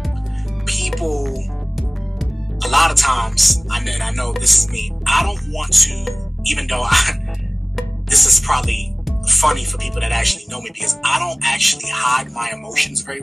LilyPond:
<<
  \new Staff \with { instrumentName = "Sub bass" } { \clef bass \time 4/4 \key fis \mixolydian \tempo 4 = 70 gis,,4. fis,,4 gis,,4 fis,,8 | gis,,4. e,,2 e,,8 | fis,,4. e,,4 fis,,4 ais,,8 | }
  \new DrumStaff \with { instrumentName = "Drums" } \drummode { \time 4/4 <hh bd>16 hh16 hh8 <hh ss>8 hh8 <hh bd>8 <hh bd>8 <hh ss>8 hh8 | <hh bd>16 hh16 hh8 <hh ss>8 hh8 <hh bd>8 hh8 <hh ss>8 hh8 | <hh bd>16 hh16 hh8 <hh ss>8 hh8 <hh bd>8 <hh bd>8 <hh ss>8 hh8 | }
>>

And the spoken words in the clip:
People, a lot of times, I mean, I know this is me, I don't want to, even though I, this is probably funny for people that actually know me because I don't actually hide my emotions very